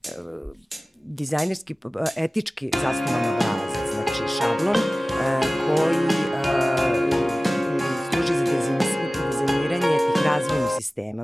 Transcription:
<<
  \new Staff \with { instrumentName = "Clean electric guitar" } { \time 4/4 \key des \major \tempo 4 = 89 r1 | f'4 aes'4 aes'8 bes'8 c''4 | aes'4 aes'8 f'8 f'4. r8 | f'4 aes'4 aes'8 bes'8 c''4 | }
  \new Staff \with { instrumentName = "Grand piano" } { \time 4/4 \key des \major r1 | <des' f' aes' c''>8 <des' f' aes' c''>8 <des' f' aes' bes'>8 <des' f' aes' c''>8 <des' f' aes' c''>8 <des' f' aes' c''>8 <des' f' aes' bes'>8 <des' f' aes' des''>8 | <des' f' aes' c''>8 <des' f' aes' c''>8 <des' f' aes' des''>8 <des' f' aes' ees''>8 <des' f' aes' c''>8 <des' f' aes' bes'>8 <des' f' aes' c''>8 <des' f' aes' des''>8 | <des' f' bes' c''>8 <des' f' bes' c''>8 <des' f' bes' c''>8 <des' f' bes' c''>8 <des' f' bes' c''>8 <des' f' bes' des''>8 <des' f' bes' des''>8 <c' ees' aes' c''>8 | }
  \new Staff \with { instrumentName = "Grand piano" } { \clef bass \time 4/4 \key des \major r1 | <des, des>1 | <des, des>1 | <bes,, bes,>2.~ <bes,, bes,>8 <c, c>8 | }
  \new Staff \with { instrumentName = "Steel-string acoustic guitar" } { \time 4/4 \key des \major r1 | f'8 ees'4 r2 r8 | f'8 ees'4 r4. des'16 r16 c'16 r16 | f'8 c'4 r2 r8 | }
  \new Staff \with { instrumentName = "String section" } { \clef bass \time 4/4 \key des \major << { r1 | <des f'>1~ | <des f'>1~ | <des f'>2.~ <des f'>8 <c, ees aes'>8 | } \\ { r1 | <aes c'>1~ | <aes c'>1 | bes2.~ bes8 aes8 | } >> }
  \new DrumStaff \with { instrumentName = "Drums" } \drummode { \time 4/4 hh4 hh4 hh4 hh4 | <hh bd>8 hh16 hh16 <hh sn>16 hh16 <hh bd>16 hh16 <hh bd>8 hh16 hh16 <hh sn>16 hh16 <hho bd>16 hh16 | <hh bd>8 hh16 hh16 <hh sn>8 <hh bd>16 hh16 <hh bd>16 hh16 <hh bd sn>16 hh16 <hh sn>16 hh16 hho16 hh16 | <hh bd>8 hh16 hh16 <hh sn>8 <hh bd>16 hh16 <hh bd>8 hh16 hh16 <hh sn>16 hh16 <hho bd>16 hh16 | }
>>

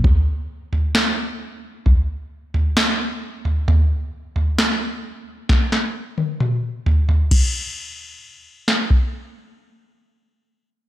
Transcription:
\new DrumStaff \with { instrumentName = "Drums" } \drummode { \time 4/4 \tempo 4 = 66 <bd tomfh>8. tomfh16 sn4 <bd tomfh>8. tomfh16 sn8. tomfh16 | tomfh8. tomfh16 sn4 <bd sn>16 sn8 tommh16 toml8 tomfh16 tomfh16 | <cymc bd>4 r8 sn16 bd16 r4 r4 | }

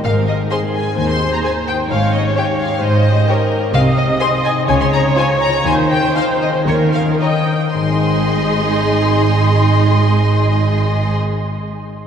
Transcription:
<<
  \new Staff \with { instrumentName = "Violin section" } { \time 4/4 \key aes \major \tempo 4 = 122 f''8 ees''8 c'''8 aes''8 aes''16 c'''8 bes''16 aes''8 g''8 | f''8 ees''8 g''8 f''8 ees''4. r8 | f''8 ees''8 c'''8 aes''8 aes''16 c'''16 bes''8 aes''8 bes''8 | aes''8 g''8 f''8 ees''8 des''8 f''8 g''4 |
c'''1~ | c'''1 | }
  \new Staff \with { instrumentName = "Viola section" } { \time 4/4 \key aes \major bes'4 aes'4 c''2 | des''2 c''4 bes'4 | ees''2 des''2 | c''2 bes'4 ees''8 r8 |
<aes ees'>1~ | <aes ees'>1 | }
  \new Staff \with { instrumentName = "Violin section" } { \time 4/4 \key aes \major r4 <aes' c''>4 r4 <aes' c''>4 | r4 <g' des''>4 r4 <g' des''>4 | r4 <aes' c''>4 r4 <f' c''>4 | r4 <ees' c''>4 r4 <ees' des''>4 |
<aes' ees''>1~ | <aes' ees''>1 | }
  \new Staff \with { instrumentName = "Harp" } { \time 4/4 \key aes \major << { \tuplet 3/2 { <aes, ees' ees''>8 c'8 aes'8 c''8 aes'8 ees'8 ees8 c'8 aes'8 c''8 aes'8 ees'8 } | \tuplet 3/2 { aes,8 des'8 g'8 des''8 g'8 ees'8 aes,8 des'8 g'8 des''8 g'8 ees'8 } | \tuplet 3/2 { c8 c'8 aes'8 c''8 aes'8 ees'8 des8 c'8 aes'8 c''8 aes'8 f'8 } | \tuplet 3/2 { ees8 ees'8 c''8 ees''8 c''8 aes'8 ees8 des'8 bes'8 des''8 bes'8 ees'8~ } |
ees'1~ | ees'1 | } \\ { r1 | r1 | r1 | r1 |
<aes, aes c' ees' c'' ees''>1~ | <aes, aes c' ees' c'' ees''>1 | } >> }
  \new Staff \with { instrumentName = "Cello section" } { \clef bass \time 4/4 \key aes \major aes,4 r4 ees,4 r4 | aes,4 r4 aes,4 r4 | c4 r4 des4 r4 | ees4 r4 ees4 r4 |
aes,1~ | aes,1 | }
  \new Staff \with { instrumentName = "Double bass section" } { \clef bass \time 4/4 \key aes \major aes,,4 r2. | aes,,4 r2. | c,4 r4 des,4 r4 | ees,4 r4 ees,4 r4 |
aes,,1~ | aes,,1 | }
>>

